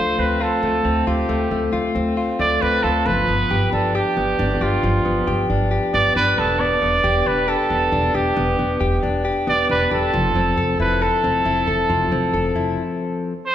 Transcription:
Already playing: upright bass D2, clean electric guitar F3 A3 D4 F4, trumpet C5
0.18 upright bass D2, clean electric guitar C4, trumpet B4
0.40 clean electric guitar F4, trumpet A4
0.63 upright bass D2, clean electric guitar A3
0.85 upright bass D2, clean electric guitar C4
1.07 upright bass D2, clean electric guitar F4, trumpet G4
1.29 upright bass D2, clean electric guitar A3
1.51 upright bass D2, clean electric guitar A3
1.73 upright bass D2, clean electric guitar F4
1.95 upright bass D2, clean electric guitar C4
2.17 clean electric guitar F4
2.39 upright bass D2, clean electric guitar A3, trumpet D5
2.61 upright bass D2, clean electric guitar C4, trumpet B4
2.83 upright bass D2, clean electric guitar F4, trumpet A4
3.06 upright bass G1, clean electric guitar F3, trumpet B4
3.28 upright bass G1, clean electric guitar B3
3.50 upright bass G1, clean electric guitar G4
3.72 upright bass G1, clean electric guitar D4, trumpet A4
3.95 clean electric guitar G4, trumpet G4
4.17 upright bass G1, clean electric guitar B3
4.39 upright bass G1, clean electric guitar D4
4.61 upright bass G1, trumpet F4, clean electric guitar G4
4.83 upright bass G1, clean electric guitar F3
5.05 upright bass G1, clean electric guitar B3
5.27 upright bass G1, clean electric guitar G4
5.50 upright bass G1, clean electric guitar D4
5.71 clean electric guitar G4
5.94 upright bass G1, clean electric guitar B3, trumpet D5
6.15 upright bass G1, clean electric guitar D4, trumpet B4
6.37 upright bass E1, clean electric guitar B3, trumpet A4
6.60 clean electric guitar B3, trumpet D5
6.82 upright bass E1, clean electric guitar B3
7.04 upright bass E1, clean electric guitar G4
7.26 upright bass E1, clean electric guitar D4, trumpet B4
7.48 clean electric guitar G4, trumpet A4
7.70 upright bass E1, clean electric guitar B3
7.92 upright bass E1, clean electric guitar D4
8.14 upright bass E1, clean electric guitar G4, trumpet G4
8.37 upright bass E1, clean electric guitar B3
8.59 upright bass E1, clean electric guitar B3
8.81 upright bass E1, clean electric guitar G4
9.03 upright bass E1, clean electric guitar D4
9.25 clean electric guitar G4
9.47 upright bass E1, clean electric guitar B3, trumpet D5
9.69 upright bass E1, clean electric guitar D4, trumpet B4
9.91 upright bass E1, clean electric guitar G4, trumpet A4
10.13 upright bass F1, clean electric guitar F3
10.35 upright bass F1, clean electric guitar C4
10.57 upright bass F1, clean electric guitar A4
10.80 upright bass F1, clean electric guitar E4, trumpet B4
11.01 clean electric guitar A4, trumpet A4
11.24 upright bass F1, clean electric guitar C4
11.45 upright bass F1, clean electric guitar E4
11.68 upright bass F1, clean electric guitar A4
11.90 upright bass F1, clean electric guitar F3
12.12 upright bass F1, clean electric guitar C4
12.34 upright bass F1, clean electric guitar A4
12.56 upright bass F1, clean electric guitar E4
13.45 trumpet C5

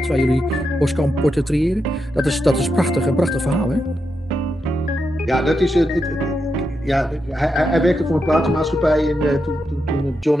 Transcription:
Already playing: tonewheel organ D2 F4
0.18 tonewheel organ F4
0.50 hollow-body jazz guitar D#3 G3 C#4 F4, tonewheel organ D4
0.61 tonewheel organ D#2 C#4
1.17 hollow-body jazz guitar D#3 G3 C#4 F4
1.29 tonewheel organ A#1
1.62 tonewheel organ A1
1.85 hollow-body jazz guitar G#3 C4 D4
1.97 tonewheel organ A#1
2.19 tonewheel organ C4
2.29 tonewheel organ B1 D4
2.48 hollow-body jazz guitar G#3 C4, tonewheel organ G4
2.53 hollow-body jazz guitar D4
2.60 tonewheel organ F2 F4
2.80 tonewheel organ F4
2.84 hollow-body jazz guitar G#3 C4 D4
2.97 tonewheel organ F2
3.12 tonewheel organ D4
3.28 tonewheel organ A#1 C4
3.52 hollow-body jazz guitar G#3 C4 D4
3.86 tonewheel organ F2
3.97 tonewheel organ F1
4.31 hollow-body jazz guitar G#3 C4 D4
4.64 tonewheel organ D#2, hollow-body jazz guitar D#3 G3 C#4 F4
4.88 tonewheel organ C#4
4.98 tonewheel organ D#4
5.19 tonewheel organ G#4
5.31 tonewheel organ A#1 G4, hollow-body jazz guitar D#3 G3 C#4 F4
5.52 tonewheel organ G4
5.89 tonewheel organ D#4
5.98 tonewheel organ G1
6.02 tonewheel organ C#4
6.20 hollow-body jazz guitar D#3 G3 C#4 F4
6.54 hollow-body jazz guitar D#3 G3 C#4 F4
6.65 tonewheel organ A#1
7.31 tonewheel organ A#1
7.56 tonewheel organ C4
7.66 hollow-body jazz guitar G#3 C4 D4
7.88 tonewheel organ D4
7.99 tonewheel organ F1
8.22 tonewheel organ G4
8.32 hollow-body jazz guitar G#3 C4 D4, tonewheel organ G#4
8.54 tonewheel organ A#4
8.65 tonewheel organ A#1
9.21 hollow-body jazz guitar G#3 C4 D4
9.32 tonewheel organ F1
9.66 tonewheel organ D#2
9.88 hollow-body jazz guitar F3 A3 D#4 G4
10.00 tonewheel organ F1

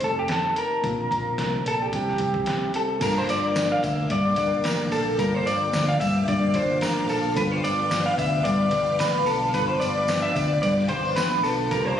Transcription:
Already playing: steel-string acoustic guitar F2 C3 D#3 D#4, reed electric piano A3 C4 D#4 G4
0.00 fingered electric bass F1, steel-string acoustic guitar A3, clean electric guitar A4, closed hi-hat
0.19 clean electric guitar G4
0.28 steel-string acoustic guitar D#4, clean electric guitar A4, snare, closed hi-hat
0.56 clean electric guitar A#4, closed hi-hat
0.81 fingered electric bass A#1, steel-string acoustic guitar A#2, reed electric piano A#3 C4 D4, kick, closed hi-hat
0.86 reed electric piano F4
1.11 fingered electric bass A#1, steel-string acoustic guitar F3, kick, closed hi-hat
1.38 fingered electric bass C2, steel-string acoustic guitar A3, snare, closed hi-hat
1.65 fingered electric bass A#1, steel-string acoustic guitar D4, clean electric guitar A4, closed hi-hat
1.82 clean electric guitar G4
1.90 fingered electric bass C2, steel-string acoustic guitar C3, reed electric piano G3 C4 E4, kick, closed hi-hat
1.95 reed electric piano G4
2.08 snare
2.18 fingered electric bass C2, steel-string acoustic guitar C4, kick, closed hi-hat
2.34 kick
2.46 steel-string acoustic guitar E4, snare, closed hi-hat
2.74 steel-string acoustic guitar C4, clean electric guitar A4, closed hi-hat
2.99 fingered electric bass G1, steel-string acoustic guitar G2, reed electric piano A#3 D4 F4, string machine A#3 F5 G5 D6, clean electric guitar A#4, kick, closed hi-hat, crash, tambourine
3.04 reed electric piano A4
3.18 clean electric guitar C5
3.28 fingered electric bass G1, steel-string acoustic guitar F3, clean electric guitar D5, closed hi-hat, tambourine
3.55 steel-string acoustic guitar D4, snare, closed hi-hat, tambourine
3.72 clean electric guitar F5
3.82 fingered electric bass D2, steel-string acoustic guitar A#3, clean electric guitar E5, kick, closed hi-hat, tambourine
4.09 fingered electric bass G2, steel-string acoustic guitar D3, clean electric guitar D5, kick, closed hi-hat
4.36 fingered electric bass G1, steel-string acoustic guitar D4, kick, closed hi-hat, tambourine
4.64 fingered electric bass A1, steel-string acoustic guitar A#3, clean electric guitar A#4, snare, closed hi-hat, tambourine
4.91 fingered electric bass A#1, steel-string acoustic guitar F3, clean electric guitar A4, open hi-hat, tambourine
5.16 fingered electric bass G1, steel-string acoustic guitar G2, reed electric piano A#3 D4 F4, clean electric guitar A#4, kick, closed hi-hat, tambourine
5.21 reed electric piano A4
5.34 clean electric guitar C5
5.45 fingered electric bass G1, steel-string acoustic guitar F3, clean electric guitar D5, closed hi-hat, tambourine
5.73 fingered electric bass D2, steel-string acoustic guitar D4, snare, closed hi-hat, tambourine
5.89 clean electric guitar F5
6.00 fingered electric bass G2, steel-string acoustic guitar A#3, clean electric guitar E5, kick, closed hi-hat, tambourine
6.27 fingered electric bass G2, steel-string acoustic guitar D3, clean electric guitar D5, kick, closed hi-hat, tambourine
6.54 fingered electric bass G1, reed electric piano A#3 D4 F4 A4, steel-string acoustic guitar D4, clean electric guitar C5, kick, closed hi-hat, tambourine
6.81 fingered electric bass A1, steel-string acoustic guitar A#3, clean electric guitar A#4, snare, closed hi-hat, tambourine
7.09 fingered electric bass A#1, steel-string acoustic guitar F3, clean electric guitar A4, open hi-hat, tambourine
7.34 fingered electric bass G1, steel-string acoustic guitar G2, reed electric piano B3 D4 F4, string machine B4 D6, clean electric guitar B4, kick, closed hi-hat, tambourine
7.39 reed electric piano A4
7.52 clean electric guitar C5
7.63 fingered electric bass G1, steel-string acoustic guitar F3, clean electric guitar D5, closed hi-hat, tambourine
7.90 steel-string acoustic guitar D4, snare, closed hi-hat, tambourine
8.06 clean electric guitar F5
8.17 fingered electric bass D2, steel-string acoustic guitar B3, clean electric guitar E5, kick, closed hi-hat, tambourine
8.44 fingered electric bass G2, steel-string acoustic guitar D3, clean electric guitar D5, kick, closed hi-hat, tambourine
8.71 fingered electric bass G1, steel-string acoustic guitar D4, kick, closed hi-hat, tambourine
8.99 fingered electric bass A1, steel-string acoustic guitar B3, clean electric guitar B4, snare, closed hi-hat, tambourine
9.26 fingered electric bass B1, steel-string acoustic guitar F3, clean electric guitar A4, open hi-hat, tambourine
9.51 fingered electric bass G1, steel-string acoustic guitar G2, reed electric piano B3 D4 F4, clean electric guitar B4, kick, closed hi-hat, tambourine
9.56 reed electric piano A4
9.68 clean electric guitar C5
9.80 fingered electric bass G1, steel-string acoustic guitar F3, clean electric guitar D5, closed hi-hat, tambourine
10.08 steel-string acoustic guitar D4, snare, closed hi-hat, tambourine
10.22 clean electric guitar E5
10.34 fingered electric bass D2, steel-string acoustic guitar B3, clean electric guitar D5, kick, closed hi-hat, tambourine
10.62 fingered electric bass G2, steel-string acoustic guitar D3, clean electric guitar D5, kick, closed hi-hat, tambourine
10.78 snare
10.89 fingered electric bass G1, steel-string acoustic guitar C4, clean electric guitar C5, kick, closed hi-hat, tambourine
11.05 steel-string acoustic guitar D4
11.16 fingered electric bass A1, reed electric piano B3 D4 F4 A4, steel-string acoustic guitar B3, clean electric guitar B4, snare, closed hi-hat, tambourine
11.43 fingered electric bass B1, steel-string acoustic guitar F3, clean electric guitar A4, open hi-hat, tambourine
11.69 fingered electric bass C2, steel-string acoustic guitar C3, reed electric piano A#3 D4 F4, clean electric guitar A#4, string machine C5 F5 A#5, kick, closed hi-hat, tambourine
11.74 reed electric piano G4
11.85 clean electric guitar C5

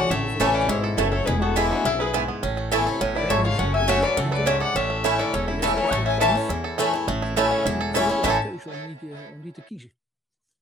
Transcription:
Already playing: steel-string acoustic guitar F#4, five-string banjo F#4 A4, resonator guitar played with a steel bar D5, fiddle F#5
0.00 steel-string acoustic guitar C#4
0.10 upright bass A1, steel-string acoustic guitar A2, five-string banjo A3, resonator guitar played with a steel bar C#5, fiddle E5
0.40 upright bass A1, steel-string acoustic guitar E3 A3 C#4 E4, mandolin A3 E4 C#5 A5, five-string banjo A4
0.54 five-string banjo C#4, resonator guitar played with a steel bar B4, fiddle D5
0.68 upright bass G#1, steel-string acoustic guitar G#2, five-string banjo E4, resonator guitar played with a steel bar A4, fiddle C#5
0.83 fiddle E4, five-string banjo A4, muted resonator guitar played with a steel bar stroke
0.96 upright bass F#1, steel-string acoustic guitar F#2, mandolin A3 E4 C#5 A5, five-string banjo A3, resonator guitar played with a steel bar E4, fiddle A4
1.12 five-string banjo E4, resonator guitar played with a steel bar A4, fiddle C#5
1.26 upright bass E1, steel-string acoustic guitar E2, five-string banjo E4, resonator guitar played with a steel bar G#4, fiddle B4
1.41 five-string banjo B3, resonator guitar played with a steel bar F#4, fiddle A4
1.55 steel-string acoustic guitar E3 G#3 B3 E4, mandolin B3 E4 B4 G#5, resonator guitar played with a steel bar E4, five-string banjo E4, fiddle G#4
1.70 resonator guitar played with a steel bar D4, five-string banjo E4, fiddle F#4
1.84 upright bass B1, steel-string acoustic guitar F#2, five-string banjo E4, resonator guitar played with a steel bar E4, fiddle G#4
1.99 five-string banjo E4, resonator guitar played with a steel bar G#4, fiddle B4
2.13 steel-string acoustic guitar G#2, mandolin B3 E4 B4 G#5, five-string banjo E4
2.28 five-string banjo B3
2.43 upright bass A1, steel-string acoustic guitar A2, five-string banjo C#4
2.57 five-string banjo A3
2.71 steel-string acoustic guitar E3 A3 C#4 E4, mandolin A3 E4 C#5 A5, five-string banjo E4
2.86 steel-string acoustic guitar C#4 E4, five-string banjo A4
3.01 upright bass A1, steel-string acoustic guitar A2, five-string banjo C#4
3.15 five-string banjo E4, resonator guitar played with a steel bar B4, fiddle D5
3.29 upright bass G#1, steel-string acoustic guitar G#2, mandolin A3 E4 C#5 A5, five-string banjo A4, resonator guitar played with a steel bar C#5, fiddle E5
3.44 five-string banjo A3, resonator guitar played with a steel bar C#5, fiddle F5
3.59 upright bass F#1, steel-string acoustic guitar F#2, five-string banjo C#4, resonator guitar played with a steel bar C#5, fiddle F#5
3.74 five-string banjo F#4, resonator guitar played with a steel bar E5, fiddle G#5
3.87 steel-string acoustic guitar F#3 A3 C#4 F#4, mandolin A3 F#4 C#5 F#5, five-string banjo A3, resonator guitar played with a steel bar C#5, fiddle E5
4.02 steel-string acoustic guitar C#4 F#4, five-string banjo A4, resonator guitar played with a steel bar B4, fiddle D5
4.17 upright bass C#2, steel-string acoustic guitar F#2, five-string banjo A3, resonator guitar played with a steel bar A4, fiddle C#5
4.31 five-string banjo A4, resonator guitar played with a steel bar B4, fiddle D5
4.46 steel-string acoustic guitar G#2, mandolin A3 F#4 C#5 F#5, five-string banjo C#4, resonator guitar played with a steel bar C#5, fiddle E5
4.60 five-string banjo A4, resonator guitar played with a steel bar D5, fiddle F#5
4.75 upright bass A1, steel-string acoustic guitar A2, five-string banjo C#4, resonator guitar played with a steel bar C#5, fiddle E5
4.90 five-string banjo A3
5.04 steel-string acoustic guitar E3 A3 C#4 E4, mandolin A3 E4 C#5 A5, five-string banjo E4
5.19 steel-string acoustic guitar C#4 E4, five-string banjo A4, resonator guitar played with a steel bar B4, fiddle D5
5.33 upright bass E1, steel-string acoustic guitar E2, five-string banjo C#4, resonator guitar played with a steel bar A4, fiddle C#5
5.48 five-string banjo E4, fiddle E4, muted resonator guitar played with a steel bar stroke
5.62 steel-string acoustic guitar E3 A3 C#4 E4, mandolin A3 E4 C#5 A5, resonator guitar played with a steel bar E4, five-string banjo A4, fiddle A4
5.77 five-string banjo A3, resonator guitar played with a steel bar A4, fiddle C#5
5.91 upright bass A1, steel-string acoustic guitar A2, five-string banjo A3, resonator guitar played with a steel bar A5, fiddle C#6
6.06 five-string banjo C#4, resonator guitar played with a steel bar E5, fiddle G#5
6.20 steel-string acoustic guitar E3 A3 C#4 E4, mandolin A3 E4 C#5 A5, five-string banjo A4, resonator guitar played with a steel bar E5, fiddle A5
6.35 five-string banjo C#4, steel-string acoustic guitar C#4 E4
6.49 upright bass E2, steel-string acoustic guitar E2, five-string banjo E4
6.64 five-string banjo A4
6.78 steel-string acoustic guitar E3 A3 C#4 E4, five-string banjo A3, mandolin A3 E4 C#5 A5
6.93 steel-string acoustic guitar C#4 E4, five-string banjo E4
7.07 upright bass A1, steel-string acoustic guitar A2, five-string banjo A3
7.22 five-string banjo E4
7.36 steel-string acoustic guitar E3 A3 C#4 E4, mandolin A3 E4 C#5 A5, five-string banjo A3
7.51 five-string banjo C#4
7.65 upright bass E1, steel-string acoustic guitar E2, five-string banjo E4
7.81 five-string banjo A4
7.94 steel-string acoustic guitar E3 A3 C#4 E4, mandolin A3 E4 C#5 A5, five-string banjo E4
8.09 five-string banjo C#4, steel-string acoustic guitar C#4 E4
8.23 upright bass A1, steel-string acoustic guitar A2 E3 A3 C#4 E4, mandolin A3 E4 C#5 A5, five-string banjo A3 C#4, resonator guitar played with a steel bar E4, fiddle A5
8.28 five-string banjo E4 A4

